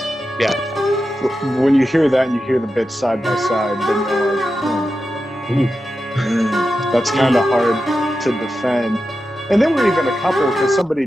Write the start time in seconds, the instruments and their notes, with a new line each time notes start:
Already playing: tanpura C#2 G#2 C#3, sitar D5
0.19 tanpura G#2, sitar C#5
0.47 sitar C#5
0.75 tanpura C#3, sitar G4
0.89 sitar G#4
1.03 sitar C#5
1.30 tanpura C#3, sitar G#4
1.85 tanpura C#2, sitar C#5
2.12 sitar C#5
2.42 tanpura G#2
2.68 sitar C#5
2.97 tanpura C#3
3.23 sitar F4 C#5
3.51 tanpura C#3, sitar C#5
3.79 sitar G#4 C#5
4.06 tanpura C#2, sitar G4 C#5
4.34 sitar F4 C#5
4.55 sitar F4
4.59 tanpura G#2, sitar D4
4.88 sitar C#5
5.01 sitar C#5
5.14 tanpura C#3, sitar C#5
5.43 sitar C#5
5.56 sitar C#5
5.69 tanpura C#3, sitar C#5
5.84 sitar C#5
5.97 sitar C#5
6.11 sitar C#5
6.24 tanpura C#2, sitar C#5
6.39 sitar C#5
6.52 sitar F4
6.66 sitar C#5
6.78 tanpura G#2, sitar C#5
6.93 sitar C#5
7.07 sitar G#4
7.19 sitar C#5
7.32 tanpura C#3, sitar G4
7.48 sitar C#5
7.59 sitar F4
7.73 sitar C#5
7.86 tanpura C#3, sitar D4
8.01 sitar C#5
8.28 sitar C#5
8.41 tanpura C#2, sitar C#5
8.55 sitar C#5
8.67 sitar C#5
8.82 sitar C#5
8.95 tanpura G#2, sitar C#5
9.09 sitar C#5
9.36 sitar C#5
9.50 tanpura C#3, sitar C#5
9.64 sitar C#5
9.77 sitar F4
9.91 sitar C#5
10.04 tanpura C#3, sitar C#5
10.18 sitar C#5
10.30 sitar G#4
10.51 sitar G#4
10.56 tanpura C#2, sitar G4
10.78 sitar G4